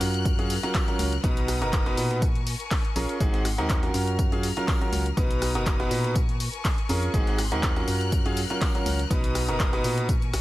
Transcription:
Already playing: F#3 C#4 F4 F#4 A#4 F#6
0.01 F#2 A#4 F6, snare, open hi-hat, tambourine
0.14 closed hi-hat
0.25 kick, closed hi-hat, tambourine
0.39 F#3 C#4 F4 F#4 G#4, closed hi-hat
0.50 open hi-hat, tambourine
0.63 F#3 C#4 F4 F#4 A#4, closed hi-hat
0.74 kick, snare, clap, closed hi-hat, open hi-hat
0.88 F#3 C#4 F4 F#4 A#4, closed hi-hat
0.99 C#2, snare, open hi-hat, tambourine
1.12 closed hi-hat
1.24 B1 B2 B3 D#4 F#4 B4 A#5 D#6, kick, closed hi-hat, tambourine
1.37 closed hi-hat
1.48 cross-stick, open hi-hat, tambourine
1.62 F#1 B2 B3 D#4 F#4 A#4, closed hi-hat
1.73 kick, snare, clap, closed hi-hat, tambourine
1.86 B2 B3 D#4 F#4 B4, cross-stick, closed hi-hat
1.97 A#2, open hi-hat, tambourine
2.11 snare, closed hi-hat
2.22 A#4 G#5 C#6, kick, closed hi-hat, tambourine
2.35 closed hi-hat
2.47 open hi-hat, tambourine
2.60 closed hi-hat
2.71 kick, snare, clap, open hi-hat, tambourine
2.85 closed hi-hat
2.96 A#1 C#4 F4 G#4 A#4, open hi-hat, tambourine
3.09 closed hi-hat
3.20 G#1 G#2 C4 D#4 F#4 G#4 F#5 C6, kick, closed hi-hat, tambourine
3.34 snare, closed hi-hat
3.45 cross-stick, open hi-hat, tambourine
3.58 D#2 G#2 C4 D#4 F#4 A#4, closed hi-hat
3.70 kick, snare, clap, closed hi-hat, tambourine
3.83 F#3 C#4 F4 F#4 A#4, cross-stick, snare, closed hi-hat
3.94 F#2 A#4 F6, snare, open hi-hat, tambourine
4.07 closed hi-hat
4.19 kick, closed hi-hat, tambourine
4.32 F#3 C#4 F4 F#4 G#4, closed hi-hat
4.43 open hi-hat, tambourine
4.57 F#3 C#4 F4 F#4 A#4, closed hi-hat
4.68 kick, snare, clap, closed hi-hat, open hi-hat
4.81 F#3 C#4 F4 F#4 A#4, closed hi-hat
4.93 C#2, snare, open hi-hat, tambourine
5.06 closed hi-hat
5.17 B1 B2 B3 D#4 F#4 B4 A#5 D#6, kick, closed hi-hat, tambourine
5.31 closed hi-hat
5.42 cross-stick, open hi-hat, tambourine
5.55 F#1 B2 B3 D#4 F#4 A#4, closed hi-hat
5.66 kick, snare, clap, closed hi-hat, tambourine
5.80 B2 B3 D#4 F#4 B4, cross-stick, closed hi-hat
5.91 A#2, open hi-hat, tambourine
6.04 snare, closed hi-hat
6.15 A#4 G#5 C#6, kick, closed hi-hat, tambourine
6.29 closed hi-hat
6.40 open hi-hat, tambourine
6.53 closed hi-hat
6.65 kick, snare, clap, open hi-hat, tambourine
6.78 closed hi-hat
6.89 F2 C#4 F4 G#4 A#4, open hi-hat, tambourine
7.03 closed hi-hat
7.14 G#1 G#2 C4 D#4 F#4 G#4 C6 F#6, kick, closed hi-hat, tambourine
7.27 snare, closed hi-hat
7.38 cross-stick, open hi-hat, tambourine
7.52 D#2 G#2 C4 D#4 F#4 A#4, closed hi-hat
7.63 kick, snare, clap, closed hi-hat, tambourine
7.76 F#3 C#4 F4 F#4 A#4, cross-stick, snare, closed hi-hat
7.87 F#2 A#4 F6, snare, open hi-hat, tambourine
8.01 closed hi-hat
8.12 kick, closed hi-hat, tambourine
8.26 F#3 C#4 F4 F#4 G#4, closed hi-hat
8.37 open hi-hat, tambourine
8.50 F#3 C#4 F4 F#4 A#4, closed hi-hat
8.61 kick, snare, clap, closed hi-hat, open hi-hat
8.75 F#3 C#4 F4 F#4 A#4, closed hi-hat
8.86 C#2, snare, open hi-hat, tambourine
8.99 closed hi-hat
9.10 B1 B2 B3 D#4 F#4 B4 A#5 D#6, kick, closed hi-hat, tambourine
9.24 closed hi-hat
9.35 cross-stick, open hi-hat, tambourine
9.48 F#1 B2 B3 D#4 F#4 A#4, closed hi-hat
9.60 kick, snare, clap, closed hi-hat, tambourine
9.73 B2 B3 D#4 F#4 B4, cross-stick, closed hi-hat
9.84 A#2, open hi-hat, tambourine
9.98 snare, closed hi-hat
10.09 A#4 G#5 C#6, kick, closed hi-hat, tambourine
10.22 closed hi-hat
10.33 G#1, cross-stick, snare, open hi-hat, tambourine

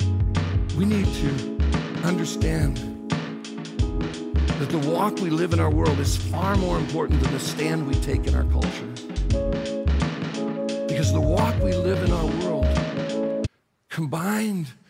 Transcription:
Already playing: A3 C#4 E4 G#4
0.00 F#2, closed hi-hat
0.20 kick
0.35 snare, closed hi-hat
0.55 kick
0.69 closed hi-hat
0.91 snare
1.02 F#1 A3 C#4 E4, kick, open hi-hat
1.07 G#4
1.26 snare
1.38 closed hi-hat
1.58 C#2, snare
1.72 snare, closed hi-hat
1.95 snare
2.05 A3 C#4 E4, closed hi-hat
2.11 G#4
2.41 kick, closed hi-hat
2.62 kick
2.76 closed hi-hat
3.10 snare, closed hi-hat
3.44 closed hi-hat
3.65 closed hi-hat
3.78 F#1 B3 D#4 E4, kick, closed hi-hat
3.82 G#4
4.01 snare
4.14 closed hi-hat
4.34 C#2, snare
4.48 snare, closed hi-hat
4.70 snare
4.82 B3 D#4 E4, closed hi-hat
4.86 G#4
5.17 closed hi-hat
5.37 closed hi-hat
5.51 F#2, closed hi-hat
5.71 kick
5.86 snare, closed hi-hat
6.06 kick
6.20 closed hi-hat
6.42 snare
6.53 F#1 B3 D#4 E4, kick, open hi-hat
6.58 G#4
6.76 snare
6.89 closed hi-hat
7.09 C#2, snare
7.24 snare, closed hi-hat
7.46 snare
7.57 B3 D#4 E4, closed hi-hat
7.62 G#4
7.93 kick, closed hi-hat
8.13 kick
8.27 C#2, closed hi-hat
8.48 C#2
8.62 snare, closed hi-hat
8.96 closed hi-hat
9.16 F#1, closed hi-hat
9.30 F#1 A3 C#4 E4 C#5, kick, closed hi-hat
9.35 G#4
9.53 snare
9.66 closed hi-hat
9.85 C#2, snare
10.00 snare, closed hi-hat
10.22 snare
10.33 A3 C#4 E4, closed hi-hat
10.37 G#4
10.55 C#5
10.69 closed hi-hat
10.89 closed hi-hat
11.03 F#2 D#5, closed hi-hat
11.23 kick
11.37 snare, closed hi-hat
11.58 C#5, kick
11.72 closed hi-hat
11.94 snare
12.04 F#1 A3 C#4 E4, kick, open hi-hat
12.09 G#4
12.28 snare
12.41 D#5, closed hi-hat
12.61 C#2, snare
12.75 snare, closed hi-hat
12.95 C#5, snare
13.09 A3 C#4 E4, closed hi-hat
13.14 A4

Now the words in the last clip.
We need to understand that the walk we live in our world is far more important than the stand we take in our culture. Because the walk we live in our world, combined